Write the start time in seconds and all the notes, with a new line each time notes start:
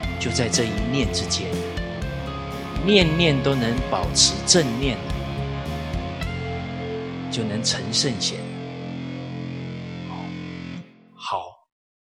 Already playing: A3 C4 F4 A4 E5
0.03 F2 C3 F3 A3 C4 F4 F5 D6, kick, open hi-hat
0.28 C3 F3 F5
0.53 F2 C3 F3 A3 C4 F4 E5, snare, open hi-hat
0.77 C3 F3 A3, kick
1.03 F2 C3 F3 A3 C4 F4, kick, open hi-hat
1.27 F2 C3 F3 A3 C4 F4
1.51 F2 C3 F3 A3 C4 F4, snare, open hi-hat
1.77 C3 E3 F3 D5, kick
2.01 C#2 C#3 F3 G#3 C#4 G#4 C5 C#5 C6, kick, open hi-hat
2.05 F4
2.26 F3 G#3 C#4 G#4
2.51 C#3 F3 G#3 C#4 F4, open hi-hat
2.76 G#3 C#4, kick
2.89 C5
3.01 C#2 C#3 F3 G#3 C#4 F4 C#5, kick, open hi-hat
3.27 C#2 G#3 C#4 F4
3.52 C#3 F3 G#3 C#4 F4, open hi-hat
3.76 F3 G#3 C#4, kick
4.03 C#2 C#3 F3 G#3 C#4 F4, kick, open hi-hat
4.30 F3 G#3 C#4
4.56 C#3 F3 G#3 C#4, open hi-hat
4.60 F4
4.83 G#3 C#4, kick
5.10 C#2 C#3 F3 G#3 C#4, kick, open hi-hat
5.14 F4
5.37 C#2 G#3 C#4 F4
5.65 D#2 C#3 F3 G#3 C#4, open hi-hat
5.70 F4
5.93 F2 F3 G#3 C#4, kick
6.21 F1 F2 C3 A4 C5 F5, kick, ride bell
6.25 F3 A3 C4 F4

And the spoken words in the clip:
就在这一念之间呢。你念念都能保持正念呢，就能成圣贤了。哦，好，